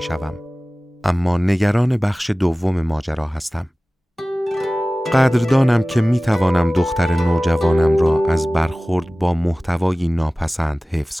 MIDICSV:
0, 0, Header, 1, 2, 480
1, 0, Start_track
1, 0, Tempo, 886263
1, 762, Tempo, 947867
1, 1722, Time_signature, 4, 2, 24, 8
1, 1722, Tempo, 895522
1, 2202, Tempo, 862069
1, 3642, Tempo, 845070
1, 6006, End_track
2, 0, Start_track
2, 0, Title_t, "Guzheng"
2, 0, Program_c, 0, 107
2, 0, Note_on_c, 0, 50, 46
2, 0, Note_on_c, 0, 71, 69
2, 0, Note_on_c, 0, 76, 78
2, 20, Note_off_c, 0, 71, 0
2, 20, Note_on_c, 0, 72, 69
2, 134, Note_off_c, 0, 72, 0
2, 134, Note_on_c, 0, 73, 69
2, 247, Note_off_c, 0, 76, 0
2, 248, Note_off_c, 0, 73, 0
2, 248, Note_on_c, 0, 74, 69
2, 1217, Note_off_c, 0, 74, 0
2, 1239, Note_off_c, 0, 50, 0
2, 2194, Note_on_c, 0, 67, 65
2, 2350, Note_on_c, 0, 81, 31
2, 2374, Note_on_c, 0, 79, 38
2, 2392, Note_on_c, 0, 76, 40
2, 2408, Note_on_c, 0, 74, 47
2, 2426, Note_on_c, 0, 71, 49
2, 2444, Note_on_c, 0, 69, 63
2, 2678, Note_off_c, 0, 76, 0
2, 2678, Note_on_c, 0, 52, 53
2, 2680, Note_on_c, 0, 76, 90
2, 2891, Note_off_c, 0, 76, 0
2, 2893, Note_on_c, 0, 76, 52
2, 2915, Note_off_c, 0, 74, 0
2, 2917, Note_on_c, 0, 74, 75
2, 3152, Note_off_c, 0, 74, 0
2, 3155, Note_on_c, 0, 74, 77
2, 3156, Note_off_c, 0, 81, 0
2, 3240, Note_off_c, 0, 79, 0
2, 3389, Note_off_c, 0, 71, 0
2, 3391, Note_on_c, 0, 71, 75
2, 3505, Note_off_c, 0, 67, 0
2, 3626, Note_off_c, 0, 69, 0
2, 3628, Note_on_c, 0, 69, 72
2, 3774, Note_on_c, 0, 86, 33
2, 3796, Note_on_c, 0, 83, 38
2, 3805, Note_on_c, 0, 81, 40
2, 3835, Note_on_c, 0, 79, 40
2, 3847, Note_off_c, 0, 76, 0
2, 3849, Note_on_c, 0, 76, 38
2, 3865, Note_off_c, 0, 71, 0
2, 3867, Note_on_c, 0, 71, 85
2, 3873, Note_off_c, 0, 74, 0
2, 3875, Note_on_c, 0, 74, 42
2, 4110, Note_on_c, 0, 67, 68
2, 4115, Note_on_c, 0, 55, 56
2, 4120, Note_off_c, 0, 52, 0
2, 4365, Note_on_c, 0, 62, 41
2, 4466, Note_off_c, 0, 86, 0
2, 4562, Note_off_c, 0, 83, 0
2, 4628, Note_off_c, 0, 81, 0
2, 4695, Note_off_c, 0, 67, 0
2, 4695, Note_on_c, 0, 66, 68
2, 4718, Note_off_c, 0, 79, 0
2, 4797, Note_off_c, 0, 66, 0
2, 4797, Note_on_c, 0, 65, 68
2, 4826, Note_off_c, 0, 76, 0
2, 4874, Note_off_c, 0, 69, 0
2, 4894, Note_off_c, 0, 65, 0
2, 4894, Note_on_c, 0, 64, 68
2, 4924, Note_off_c, 0, 74, 0
2, 5028, Note_off_c, 0, 71, 0
2, 5321, Note_off_c, 0, 62, 0
2, 5448, Note_off_c, 0, 64, 0
2, 5557, Note_off_c, 0, 55, 0
2, 6006, End_track
0, 0, End_of_file